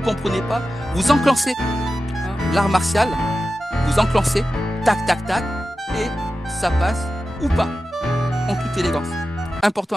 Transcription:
0.00 0.22 F1 medium
0.00 0.22 F1 loud
0.00 0.23 F2 loud
0.00 0.22 D3 medium
0.00 0.22 A#3 medium
0.00 0.23 C4 medium
0.00 0.24 F4 medium
0.00 0.14 E5 loud
0.24 0.85 A#1 loud
0.24 1.02 A#1 loud
0.24 1.02 A#2 loud
0.24 1.01 D3 medium
0.24 1.01 A#3 medium
0.24 1.02 C4 medium
0.24 1.02 F4 loud
0.29 0.40 D5 medium
0.54 0.66 F5 medium
0.81 0.92 G5 loud
0.85 0.92 C#2 medium
0.91 0.98 D2 medium
0.91 0.99 D2 medium
0.98 1.05 D#2 medium
1.04 1.27 E2 loud
1.04 1.28 E2 loud
1.04 1.27 D3 medium
1.04 1.27 E3 loud
1.04 1.27 G#3 medium
1.04 1.27 B3 medium
1.04 1.28 E4 medium
1.04 1.47 G#5 loud
1.48 1.88 A5 loud
1.57 2.35 B1 loud
1.57 2.35 B1 medium
1.57 2.35 B2 loud
1.57 2.34 D3 medium
1.57 2.35 G#3 medium
1.57 2.36 B3 medium
1.61 2.36 E4 loud
1.86 1.98 B5 loud
2.15 2.26 G#5 loud
2.37 3.15 E2 medium
2.37 2.99 E2 loud
2.37 3.14 D3 medium
2.37 3.15 E3 loud
2.37 3.15 G#3 medium
2.37 3.15 B3 medium
2.37 2.89 B5 loud
2.41 3.16 E4 medium
2.95 3.56 A5 loud
2.99 3.06 F#1 medium
2.99 3.05 F#1 medium
3.06 3.12 G1 medium
3.12 3.19 G#1 medium
3.18 3.42 A1 medium
3.18 3.42 A1 loud
3.18 3.41 A2 medium
3.18 3.41 E3 medium
3.18 3.42 A3 medium
3.18 3.42 C#4 medium
3.18 3.42 A4 medium
3.60 4.01 F5 loud
3.71 4.49 E1 loud
3.71 4.49 E1 medium
3.71 4.49 E2 loud
3.71 4.48 E3 medium
3.71 4.49 A3 medium
3.71 4.49 C#4 medium
3.71 4.50 A4 medium
4.01 4.50 E5 loud
4.51 5.31 A1 loud
4.51 5.31 A1 medium
4.51 5.31 A2 medium
4.51 5.30 E3 medium
4.51 5.30 A3 medium
4.51 5.31 C#4 medium
4.55 5.32 A4 medium
4.82 5.09 A5 loud
5.11 5.17 G5 medium
5.25 5.73 F5 medium
5.35 5.58 D2 medium
5.35 5.58 D2 loud
5.35 5.57 D3 medium
5.35 5.57 F3 medium
5.35 5.57 C4 medium
5.35 5.57 D4 medium
5.35 5.58 A4 medium
5.78 6.14 G5 loud
5.87 6.66 A1 medium
5.87 6.66 A1 loud
5.87 6.65 A2 medium
5.87 6.64 F3 medium
5.87 6.65 C4 medium
5.87 6.66 D4 medium
5.91 6.67 A4 medium
6.17 6.29 A5 medium
6.45 6.85 G5 loud
6.68 7.29 D2 loud
6.68 7.36 D2 medium
6.68 7.46 D3 medium
6.68 7.45 F3 medium
6.68 7.45 C4 medium
6.68 7.46 D4 medium
6.72 7.47 A4 medium
6.85 7.21 F5 medium
7.26 7.36 C#2 medium
7.26 7.37 E5 medium
7.30 7.36 C#2 soft
7.37 7.42 D2 medium
7.37 7.43 D2 medium
7.43 7.49 D#2 medium
7.43 7.50 D#2 medium
7.49 7.72 E2 loud
7.49 7.72 E3 medium
7.49 7.72 B3 medium
7.49 7.72 D4 medium
7.49 7.72 G#4 medium
7.49 7.81 E5 medium
7.84 7.90 E5 medium
7.92 8.28 D5 loud
8.01 8.79 B1 medium
8.01 8.79 B1 loud
8.01 8.79 B2 loud
8.01 8.78 E3 medium
8.01 8.79 B3 medium
8.01 8.79 D4 medium
8.05 8.80 G#4 medium
8.31 8.58 F#5 loud
8.58 8.84 E5 loud
8.81 9.59 E2 medium
8.81 9.42 E2 loud
8.81 8.82 E3 medium
8.81 9.59 E3 medium
8.81 9.58 B3 medium
8.81 9.59 D4 medium
8.81 9.59 G#4 medium
8.86 8.97 D5 medium
9.11 9.23 G#5 loud
9.38 9.43 F#5 medium
9.43 9.49 F#1 soft
9.43 9.50 F#1 medium
9.50 9.55 G1 medium
9.50 9.56 G1 medium
9.50 9.61 E5 medium
9.56 9.61 G#1 medium

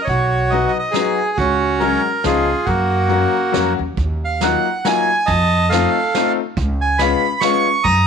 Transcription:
0.02 0.51 C#5 medium
0.02 0.08 D#5 medium
0.07 0.64 B1 medium
0.07 0.72 F#4 medium
0.07 kick medium
0.07 closed hi-hat soft
0.50 0.75 F#3 medium
0.50 0.76 B3 medium
0.50 0.76 D#4 medium
0.50 0.76 F#4 medium
0.50 0.66 D#5 medium
0.50 closed hi-hat soft
0.67 0.77 D#5 medium
0.79 0.94 D#5 medium
0.91 1.17 F#3 medium
0.91 1.18 B3 medium
0.91 1.18 D#4 medium
0.91 1.37 G#4 medium
0.91 snare medium
0.91 closed hi-hat soft
0.96 1.19 F#4 medium
1.37 1.95 C#2 medium
1.37 2.02 C#4 medium
1.37 1.82 F#4 medium
1.37 kick medium
1.37 closed hi-hat soft
1.79 2.04 F#3 medium
1.79 2.05 G#3 medium
1.79 2.05 C#4 medium
1.79 2.05 F#4 medium
1.79 2.25 A#4 medium
1.79 closed hi-hat soft
2.24 2.53 C#2 loud
2.24 2.48 F3 medium
2.24 2.48 G#3 medium
2.24 2.48 C#4 medium
2.24 2.48 D#4 medium
2.24 2.65 F4 medium
2.24 2.69 G#4 medium
2.24 snare medium
2.24 closed hi-hat soft
2.65 3.24 F#2 loud
2.65 3.74 A#3 soft
2.65 3.73 F#4 medium
2.65 kick medium
2.65 closed hi-hat soft
3.09 3.33 F#3 medium
3.09 3.34 A#3 medium
3.09 3.34 C#4 medium
3.09 3.34 F#4 medium
3.09 closed hi-hat soft
3.52 3.76 F2 medium
3.52 3.77 F#3 medium
3.52 3.77 A#3 medium
3.52 3.78 C#4 medium
3.52 3.78 F#4 medium
3.52 snare medium
3.52 closed hi-hat soft
3.79 3.97 D#2 medium
3.97 4.54 D#2 medium
3.97 kick medium
3.97 closed hi-hat soft
4.25 4.43 F5 medium
4.41 4.65 F#3 medium
4.41 4.66 A#3 medium
4.41 4.66 D#4 medium
4.41 4.66 F4 medium
4.41 4.87 F#5 medium
4.41 snare medium
4.41 closed hi-hat soft
4.85 5.08 F#3 medium
4.85 5.09 A#3 medium
4.85 5.09 D#4 medium
4.85 5.09 F4 medium
4.85 5.30 G#5 loud
4.85 snare medium
4.85 closed hi-hat medium
5.26 5.84 F2 loud
5.26 5.90 D#5 medium
5.26 5.72 A5 loud
5.26 kick medium
5.26 closed hi-hat soft
5.70 5.95 A3 medium
5.70 5.96 C4 medium
5.70 5.95 D#4 medium
5.70 6.33 A4 medium
5.70 6.33 F5 medium
5.70 snare medium
5.70 closed hi-hat medium
5.74 5.96 F4 medium
6.15 6.38 A3 medium
6.15 6.38 C4 medium
6.15 6.38 D#4 medium
6.15 6.39 F4 medium
6.15 snare medium
6.15 closed hi-hat soft
6.57 7.13 C#2 loud
6.57 kick medium
6.57 closed hi-hat soft
6.81 7.01 G#5 medium
6.98 7.23 G#3 medium
6.98 7.23 B3 medium
6.98 7.24 C#4 medium
6.98 7.24 F4 medium
6.98 7.43 B5 medium
6.98 snare medium
6.98 closed hi-hat soft
7.40 7.66 G#3 medium
7.40 7.66 B3 medium
7.40 7.66 C#4 medium
7.40 7.67 F4 medium
7.40 7.86 C#6 medium
7.40 snare medium
7.40 closed hi-hat medium
7.84 8.06 F#2 loud
7.84 8.06 A#5 medium
7.84 8.06 D#6 loud
7.84 kick medium
7.84 closed hi-hat soft

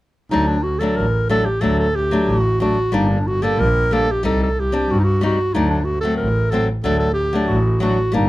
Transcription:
0.31 0.70 D2 medium
0.31 0.56 F#3 medium
0.31 0.56 A3 medium
0.31 0.57 D4 medium
0.31 0.49 D#4 medium
0.48 0.64 D4 medium
0.63 0.80 F#4 medium
0.79 1.05 F#3 medium
0.79 1.06 A3 medium
0.79 0.98 A4 medium
0.83 1.06 D4 medium
0.96 1.36 A1 medium
0.96 1.29 A#4 medium
1.29 1.46 F#3 medium
1.29 1.46 A3 medium
1.29 1.47 D4 medium
1.29 1.47 A4 medium
1.46 1.63 G4 medium
1.61 2.01 D2 medium
1.61 1.86 F#3 medium
1.61 1.87 A3 medium
1.61 1.87 D4 medium
1.61 1.78 A4 medium
1.79 1.97 A4 medium
1.95 2.31 G4 medium
2.11 2.36 F#3 medium
2.11 2.36 A3 medium
2.11 2.37 D4 medium
2.27 2.66 A1 medium
2.27 2.60 F#4 medium
2.60 2.76 F#3 medium
2.60 2.77 A3 medium
2.60 2.77 D4 medium
2.60 2.96 F#4 medium
2.92 3.32 G1 medium
2.92 3.17 G3 medium
2.92 3.17 A#3 medium
2.92 3.18 D4 medium
2.92 3.10 D#4 medium
3.10 3.29 D4 medium
3.27 3.44 F#4 medium
3.42 3.66 G3 medium
3.42 3.67 A#3 medium
3.42 3.67 D4 medium
3.42 3.61 A4 medium
3.57 3.97 A#1 loud
3.57 3.94 A#4 medium
3.91 4.07 G3 medium
3.91 4.08 A#3 medium
3.91 4.08 D4 medium
3.91 4.13 A4 medium
4.11 4.25 G4 medium
4.23 4.62 C2 medium
4.23 4.47 G3 medium
4.23 4.48 C4 medium
4.23 4.48 D#4 medium
4.23 4.39 A4 medium
4.43 4.62 A4 medium
4.60 4.92 G4 medium
4.72 4.97 G3 medium
4.72 4.97 C4 medium
4.72 4.97 D4 medium
4.89 5.28 G2 medium
4.89 5.01 F#4 medium
4.99 5.06 D#4 medium
5.04 5.22 F#4 medium
5.21 5.37 G3 medium
5.21 5.38 C4 medium
5.21 5.38 D#4 medium
5.21 5.56 F#4 medium
5.54 5.92 D2 medium
5.54 5.78 F#3 medium
5.54 5.78 A3 medium
5.54 5.79 D4 medium
5.54 5.69 D#4 medium
5.70 5.86 D4 medium
5.84 6.00 F#4 medium
6.01 6.27 F#3 medium
6.01 6.16 A4 medium
6.05 6.28 A3 medium
6.05 6.28 C4 medium
6.17 6.58 A1 medium
6.17 6.52 A#4 medium
6.50 6.68 F#3 medium
6.50 6.68 A3 medium
6.50 6.68 C4 medium
6.50 6.67 A4 medium
6.83 7.22 D2 medium
6.83 7.08 F#3 medium
6.83 7.08 A3 medium
6.83 7.09 D4 medium
6.83 6.99 A4 medium
6.99 7.13 A4 medium
7.14 7.48 G4 medium
7.33 7.57 F#3 medium
7.33 7.57 A3 medium
7.33 7.58 D4 medium
7.47 7.87 A1 loud
7.47 7.80 F#4 medium
7.80 7.97 F#3 medium
7.80 7.97 A3 medium
7.80 7.98 D4 medium
7.80 8.11 F#4 medium
8.12 8.28 G1 medium
8.12 8.28 G3 medium
8.12 8.28 A#3 medium
8.12 8.28 D4 medium
8.12 8.28 D#4 medium

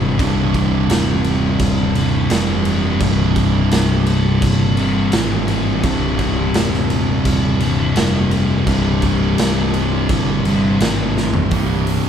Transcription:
0.00 0.15 G#1 loud
0.00 0.18 C2 medium
0.00 0.18 G2 medium
0.00 0.20 C3 loud
0.00 0.21 C3 medium
0.19 0.86 C1 loud
0.19 1.97 C2 medium
0.19 1.94 G2 medium
0.19 1.95 C3 loud
0.19 kick loud
0.19 crash medium
0.54 kick medium
0.54 crash medium
0.89 1.56 D#1 medium
0.89 snare loud
0.89 crash medium
1.24 crash medium
1.59 2.27 D#1 medium
1.59 kick loud
1.59 crash medium
1.95 2.30 C2 medium
1.95 2.29 G2 medium
1.95 2.32 C3 medium
1.95 crash medium
2.30 2.97 F1 medium
2.30 3.00 C2 medium
2.30 3.00 G2 medium
2.30 3.02 C3 loud
2.30 snare loud
2.30 crash medium
2.65 crash medium
3.00 3.68 C1 loud
3.00 4.79 C2 medium
3.00 4.76 G2 loud
3.00 4.77 C3 loud
3.00 kick loud
3.00 crash medium
3.36 kick loud
3.36 crash medium
3.71 4.38 C1 medium
3.71 snare loud
3.71 crash medium
4.06 crash medium
4.42 5.09 G1 medium
4.42 kick loud
4.42 crash medium
4.77 5.12 C2 medium
4.77 5.11 G2 medium
4.77 5.15 C3 medium
4.77 crash medium
5.12 5.80 G#1 medium
5.12 5.83 C2 medium
5.12 5.82 G2 medium
5.12 5.86 C3 medium
5.12 snare loud
5.12 crash medium
5.48 crash medium
5.83 6.51 C1 loud
5.83 7.61 C2 medium
5.83 7.59 G2 medium
5.83 7.59 C3 medium
5.83 kick loud
5.83 crash medium
6.19 kick loud
6.19 crash medium
6.54 7.21 D#1 medium
6.54 snare loud
6.54 crash medium
6.74 snare soft
6.90 crash medium
7.25 7.92 D#1 medium
7.25 kick loud
7.25 crash medium
7.59 7.94 C2 medium
7.59 7.94 G2 medium
7.59 7.97 C3 medium
7.59 crash medium
7.95 8.63 F1 loud
7.95 8.66 C2 medium
7.95 8.65 G2 medium
7.95 8.68 C3 medium
7.95 snare loud
7.95 crash medium
8.31 crash medium
8.66 9.34 C1 loud
8.66 10.43 C2 medium
8.66 10.43 G2 medium
8.66 10.43 C3 loud
8.66 kick loud
8.66 crash medium
9.02 kick medium
9.02 crash medium
9.38 10.05 C1 medium
9.38 snare loud
9.38 crash medium
9.74 crash medium
10.09 10.77 G1 medium
10.09 kick loud
10.09 crash medium
10.44 10.78 C2 medium
10.44 10.79 G2 medium
10.44 10.78 C3 medium
10.44 crash medium
10.79 11.48 G#1 medium
10.79 11.49 C2 medium
10.79 11.50 G2 medium
10.79 11.51 C3 medium
10.79 snare loud
10.79 crash medium
11.17 snare medium
11.34 floor tom medium
11.51 11.98 C1 medium
11.51 12.08 C2 medium
11.51 12.08 G2 medium
11.51 12.08 C3 loud
11.51 kick loud
11.51 open hi-hat medium
11.87 open hi-hat medium

